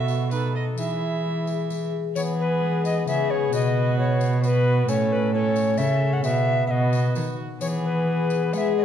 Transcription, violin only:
Already playing: E5
0.33 B4
0.56 D#5
0.78 E5
2.17 G#4
3.09 G#4
3.53 F#4
4.42 F#4
4.89 A4
5.34 A4
5.79 A4
6.25 F#4
6.70 F#4
7.62 G#4
8.52 G#4

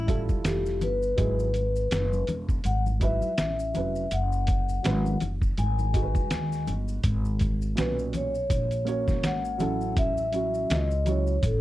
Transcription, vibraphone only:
0.47 G4
0.83 B4
2.66 F#5
3.03 E5
4.13 F#5
5.59 G#5
7.79 B4
8.16 C#5
9.25 F#5
9.98 E5
10.72 D#5
11.09 C#5
11.45 A4

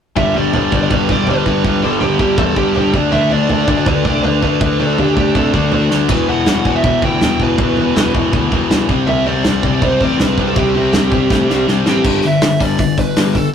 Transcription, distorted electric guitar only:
0.16 G2 D3 G3
0.35 G2 D3 G3
0.52 G2 D3 G3
0.71 G2 D3 G3
0.90 G2 D3 G3
1.08 G2 D3 G3
1.28 G2 D3 G3
1.45 G2 D3 G3
1.64 G2 D3 G3
1.82 G2 D3 G3
2.01 G2 D3 G3
2.19 G2 D3 G3
2.37 G2 D3 G3
2.55 G2 D3 G3
2.75 G2 D3 G3
2.94 D3 A3 D4
3.13 D3 A3 D4
3.32 D3 A3 D4
3.50 D3 A3 D4
3.70 D3 A3 D4
3.88 D3 A3 D4
4.06 D3 A3 D4
4.24 D3 A3 D4
4.44 D3 A3 D4
4.60 D3 A3 D4
4.78 D3 A3 D4
4.98 D3 A3 D4
5.15 D3 A3 D4
5.34 D3 A3 D4
5.52 D3 A3 D4
5.71 D3 A3 D4
5.90 D3 A3 D4
6.09 E2 B2 E3
6.27 E2 B2 E3
6.46 E2 B2 E3
6.65 E2 B2 E3
6.85 E2 B2 E3
7.03 E2 B2 E3
7.22 E2 B2 E3
7.41 E2 B2 E3
7.60 E2 B2 E3
7.80 E2 B2 E3
7.96 E2 B2 E3
8.14 E2 B2 E3
8.34 E2 B2 E3
8.52 E2 B2 E3
8.71 E2 B2 E3
8.90 C3 G3 C4
9.08 C3 G3 C4
9.26 C3 G3 C4
9.46 C3 G3 C4
9.65 C3 G3 C4
9.84 C3 G3 C4
10.01 C3 G3 C4
10.21 C3 G3 C4
10.39 C3 G3 C4
10.57 C3 G3 C4
10.76 C3 G3 C4
10.95 C3 G3 C4
11.12 C3 G3 C4
11.30 C3 G3 C4
11.48 C3 G3 C4
11.68 C3 G3 C4
11.85 C3 G3 C4

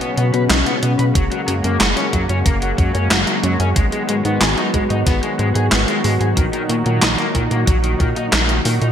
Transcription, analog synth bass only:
0.18 B2
0.34 B2
0.50 B1
0.83 B2
0.99 B2
1.15 F#1
1.48 F#2
1.64 F#2
1.80 F#1
2.13 F#2
2.29 F#2
2.46 F#1
2.78 F#2
2.95 F#2
3.11 F#1
3.43 F#2
3.60 F#2
3.76 G#1
4.09 G#2
4.25 G#2
4.41 G#1
4.74 G#2
4.90 G#2
5.07 G#1
5.39 G#2
5.55 G#2
5.72 G#1
6.04 G#2
6.21 G#2
6.37 A#1
6.70 A#2
6.86 A#2
7.02 A#1
7.35 A#2
7.51 A#2
7.67 A#1
8.00 A#2
8.16 A#2
8.33 A#1
8.65 A#2
8.82 A#2

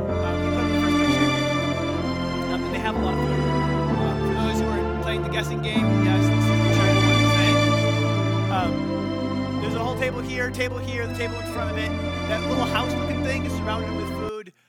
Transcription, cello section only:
0.10 D4
2.01 C4
2.73 A3
2.97 B3
3.90 A3
5.76 D4
8.61 C4
11.06 E4
11.55 D4
13.47 C4

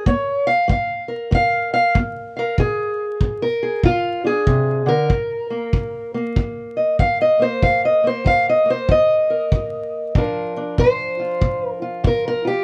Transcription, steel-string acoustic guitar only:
Already playing: D4 A#4
0.07 A#3 C#5
0.47 F5
0.68 A#3 F5
1.08 A#4
1.31 A#3 F5
1.74 F5
1.95 A#3
2.37 A#4 F5
2.59 A#2 G#4
3.23 A#2
3.42 A#4
3.63 G#4
3.84 A#2 F4
4.24 D4 G#4
4.47 C3
4.86 D3 A#4
5.10 D#3
5.50 A#3
5.74 D#3
6.14 A#3
6.37 D#3
6.77 D#5
7.00 D#3 F5
7.22 D#5
7.39 A#3 C5
7.63 D#3 F5
7.85 D#5
8.04 A#3 C5
8.24 D#3 F5
8.49 D#5
8.66 A#3
8.70 C5
8.89 D#3 D#5
9.30 A#4
9.52 D#3
10.16 A#2 F3 D4 F4 A#4
10.57 D4
10.79 A#2 C5
11.19 F4
11.41 A#2
11.68 A#4
11.82 F4
12.04 A#2 A#4
12.28 A#4
12.45 F4 G4

